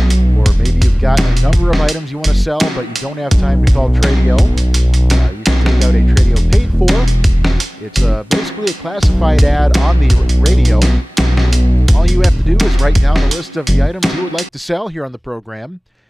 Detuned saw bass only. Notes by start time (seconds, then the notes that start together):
Already playing: B1
0.46 E1
1.01 E1
2.25 F#1
3.32 B1
3.87 B1
5.47 B1
6.18 E1
6.72 E1
7.96 F#1
9.03 B1
9.58 B1
11.18 B1
11.89 E1
12.44 E1
13.68 F#1